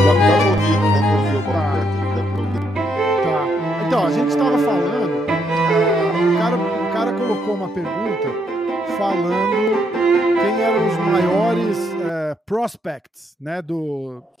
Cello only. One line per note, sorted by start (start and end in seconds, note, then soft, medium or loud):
0.00 0.16 G2 loud
0.19 1.44 G#2 medium
1.46 2.54 G2 medium
2.76 2.84 E4 medium
2.96 3.19 A4 medium
3.18 3.40 G4 medium
3.39 3.59 F4 medium
3.60 4.04 E4 medium
4.02 5.07 D4 medium
5.28 5.36 E4 loud
5.49 5.71 B4 loud
5.70 5.92 A4 medium
5.91 6.12 G4 loud
6.13 6.36 F4 medium
6.34 6.56 E4 medium
6.56 7.01 E4 medium
6.99 7.63 D4 medium
7.84 8.07 E4 medium
8.06 8.28 A4 medium
8.27 8.49 G4 medium
8.47 8.70 F4 medium
8.69 9.09 E4 medium
9.10 9.18 F4 medium
9.31 9.53 B4 medium
9.52 9.75 A4 medium
9.73 9.93 G4 medium
9.94 10.35 F4 loud
10.35 10.43 E4 loud
10.56 10.78 A4 medium
10.77 10.97 G4 medium
10.98 11.21 F4 medium
11.19 11.31 E4 medium
11.30 11.42 D4 medium
11.40 11.61 F4 medium
11.62 12.07 F4 medium
12.05 12.10 E4 medium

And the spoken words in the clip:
dá, também dá pra ouvir, dá pra ouvir, eu boto Tá. perto aqui, dá pra ouvir. Tá. Então, a gente estava falando. é, um, cara, um cara colocou uma pergunta falando quem eram os maiores é, prospects né, do,